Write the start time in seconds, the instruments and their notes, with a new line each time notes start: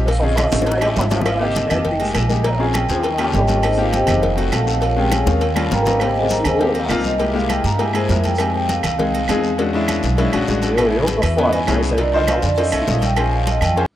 Already playing: upright bass A#1
0.07 vibraphone F5, cowbell, high conga, low agogo, long guiro
0.22 grand piano C4 C#4 F4 G#4, vibraphone D#5, high conga
0.37 vibraphone D#5, cowbell, high conga, low timbale, low agogo, short guiro, claves
0.51 upright bass A1, grand piano C4 C#4 F4 G#4, cowbell, high bongo, high conga, high timbale, short guiro
0.62 high bongo
0.66 vibraphone D#5, cowbell, high conga, low agogo, long guiro
0.72 high bongo
0.81 grand piano C#4 D#4 E4 G4, vibraphone E5, high bongo, high conga, low timbale, low agogo, claves
0.96 upright bass G#1, cowbell, high conga, low timbale, short guiro
1.01 low bongo
1.10 grand piano C#4 D#4 E4 G4, cowbell, low bongo, high conga, low timbale, low agogo, short guiro
1.21 low bongo
1.26 vibraphone F5, cowbell, high conga, low agogo, long guiro, claves
1.40 grand piano A#3 C4 D#4 G4, vibraphone D#5, high conga
1.55 cowbell, high conga, low timbale, low agogo, short guiro
1.70 upright bass F1, grand piano A#3 C4 D#4 G4, cowbell, high conga, low conga, low agogo, short guiro, claves
1.85 vibraphone G5, cowbell, high conga, low conga, long guiro
1.99 grand piano G#3 A#3 D#4 G4, vibraphone G#5, high conga, low agogo
2.15 upright bass A#1, cowbell, high conga, low timbale, low agogo, short guiro, claves
2.29 grand piano G#3 A#3 D#4 G4, high conga, short guiro
2.44 vibraphone A#5, cowbell, high conga, low agogo, long guiro
2.59 grand piano C4 C#4 F4 G#4, vibraphone G#5, high conga
2.73 vibraphone G5, cowbell, high conga, low timbale, low agogo, short guiro, claves
2.89 upright bass D#2, grand piano C4 C#4 F4 G#4, cowbell, high conga, short guiro
3.03 cowbell, high conga, low agogo, long guiro
3.18 grand piano A#3 C#4 F4 G4, high conga, low agogo, claves
3.32 upright bass G#1, vibraphone G4 C#5 D#5 G5, cowbell, high conga, low timbale, short guiro
3.47 grand piano A#3 C#4 F4 G4, cowbell, high conga, low agogo, short guiro
3.63 vibraphone D#4 G#4 C5 D#5, cowbell, high conga, low agogo, long guiro, claves
3.77 grand piano A#3 C4 D#4 G4, vibraphone F4 F5, high conga
3.93 vibraphone G4 C5 D#5 G5, cowbell, high conga, low timbale, low agogo, short guiro
4.06 upright bass F1, grand piano A#3 C4 D#4 G4, vibraphone D#4 G#4 C5 D#5, cowbell, high conga, low conga, low agogo, short guiro, claves
4.22 cowbell, high conga, low conga, long guiro
4.36 grand piano A3 C4 D#4 F#4, high conga, low agogo
4.52 upright bass A#1, vibraphone A4 F5 F#5 A5, cowbell, high conga, low timbale, low agogo, short guiro, claves
4.66 grand piano A3 C4 D#4 A4, short guiro
4.81 vibraphone F4 A#4 C#5 F5, cowbell, high conga, low agogo, long guiro
4.96 grand piano G#3 C4 C#4 F4, vibraphone G4 G5, high conga
5.11 vibraphone G#4 C#5 G#5, cowbell, high bongo, high conga, low timbale, low agogo, short guiro, claves
5.25 upright bass D#2, grand piano G#3 C4 C#4 F4, vibraphone F4 A#4 C#5 F5, cowbell, high bongo, high conga, short guiro
5.41 cowbell, high conga, low agogo, long guiro
5.55 grand piano G3 A#3 C#4 F4, low bongo, high conga, low agogo, claves
5.71 upright bass G#1, vibraphone A#4 F5 G5 A#5, cowbell, low bongo, high conga, low timbale, short guiro
5.85 grand piano G3 A#3 C#4 D#4, cowbell, low bongo, high conga, low agogo, short guiro
6.00 grand piano A#3 C4 D#4 G4, vibraphone G4 G5, cowbell, high conga, low agogo, long guiro, claves
6.16 vibraphone G#4 C5 D#5 G#5, high conga
6.30 vibraphone A#4 A#5, cowbell, high conga, low timbale, low agogo, short guiro
6.45 upright bass D#2, vibraphone G#4 C5 D#5 G#5, cowbell, high conga, low conga, low agogo, short guiro, claves
6.59 grand piano A#3 C4 D#4 G4, cowbell, high conga, long guiro
6.75 high conga, low agogo
6.88 upright bass C2, grand piano A#3 C4 D#4 F4, cowbell, high conga, low timbale, low agogo, short guiro, claves
7.04 vibraphone D#5, high conga, short guiro
7.18 grand piano G#3 A#3 E4 G4, vibraphone E5, cowbell, high conga, low agogo, long guiro
7.33 grand piano G#3 A#3 E4 G4, vibraphone F5, high conga
7.49 vibraphone G5, cowbell, high conga, low timbale, low agogo, short guiro, claves
7.64 upright bass G2, vibraphone A#5, cowbell, high conga, short guiro
7.78 grand piano G#3 A#3 E4 G4, vibraphone G#5, cowbell, high conga, low agogo, long guiro
7.93 grand piano G#3 A#3 E4 G#4, vibraphone C5, high conga, low agogo, claves
8.09 upright bass F2, grand piano G#3 A#3 E4 A#4, vibraphone E5, cowbell, high conga, low timbale, short guiro
8.24 vibraphone G5, cowbell, high conga, low agogo, short guiro
8.38 grand piano G#3 C4 D#4 G4, vibraphone G#5, cowbell, high conga, low agogo, long guiro, claves
8.55 vibraphone G5, high conga
8.69 vibraphone F5, cowbell, high conga, low timbale, low agogo, short guiro
8.83 upright bass C2, vibraphone F5, cowbell, high conga, low conga, low agogo, short guiro, claves
8.98 grand piano G#3 C4 D#4 G#4, cowbell, high conga, low conga, long guiro
9.14 high conga, low agogo
9.28 upright bass E2, grand piano G#3 C4 D#4 G#4, cowbell, high conga, low timbale, low agogo, short guiro, claves
9.44 short guiro
9.58 grand piano G#3 C#4 D4 F#4, cowbell, high conga, low agogo, long guiro
9.73 grand piano G#3 C#4 D4 E4, high conga
9.88 cowbell, high conga, low timbale, low agogo, short guiro, claves
10.03 upright bass B1, cowbell, high conga, short guiro
10.17 grand piano G#3 C#4 D4 E4, cowbell, low agogo, long guiro
10.33 upright bass A#1, grand piano G#3 C#4 D4 F#4, high conga, low agogo, claves
10.47 upright bass A1, grand piano G#3 C#4 D4 F#4, cowbell, high conga, low timbale, short guiro
10.62 cowbell, high conga, low agogo, short guiro
10.77 grand piano B3 C#4 E4 G#4, vibraphone E5, cowbell, low agogo, long guiro, claves
10.93 vibraphone G#4, high conga
11.07 vibraphone B4, cowbell, high conga, low timbale, low agogo, short guiro
11.22 upright bass E2, vibraphone E5, cowbell, high conga, low conga, low agogo, short guiro, claves
11.38 grand piano B3 C#4 E4 B4, vibraphone D#5, cowbell, long guiro
11.53 vibraphone G#5, high conga, low agogo
11.67 upright bass C2, grand piano B3 C#4 E4 G#4, cowbell, high conga, low timbale, low agogo, short guiro, claves
11.83 short guiro
11.97 grand piano D4 D#4 F4 A#4, vibraphone D5, cowbell, high conga, low agogo, long guiro
12.13 grand piano D4 D#4 F4 C5, vibraphone D#5, high conga
12.27 cowbell, high conga, low timbale, low agogo, short guiro, claves
12.42 upright bass F2, vibraphone D5, cowbell, high conga, short guiro
12.57 grand piano C#4 D#4 A4 C5, vibraphone D#5, cowbell, high conga, low agogo, long guiro
12.72 upright bass C2, grand piano C#4 D#4 A4 C#5, vibraphone E5, high conga, low agogo, claves
12.87 upright bass A#1, grand piano C#4 D#4 A4 D#5, cowbell, high conga, low timbale, short guiro
13.02 vibraphone G5, cowbell, high conga, low agogo, short guiro
13.16 grand piano C#4 F4 G#4 C5, vibraphone G#5, cowbell, high conga, low agogo, long guiro, claves
13.33 vibraphone F5, high conga
13.47 vibraphone D#5, cowbell, high conga, low timbale, low agogo, short guiro
13.61 upright bass F2, vibraphone G5, cowbell, high conga, low conga, low agogo, short guiro, claves
13.76 grand piano C#4 F4 G#4 C5, vibraphone G#5, cowbell, high conga, long guiro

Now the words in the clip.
pessoal fala assim: ah, eu para trabalhar de médico tem que ser cooperado. Então eu largo a profissão. Para que se enrolar, se, se, né? Para que se enrolar? É, eu, eu tô fora, mas aí cada um decide.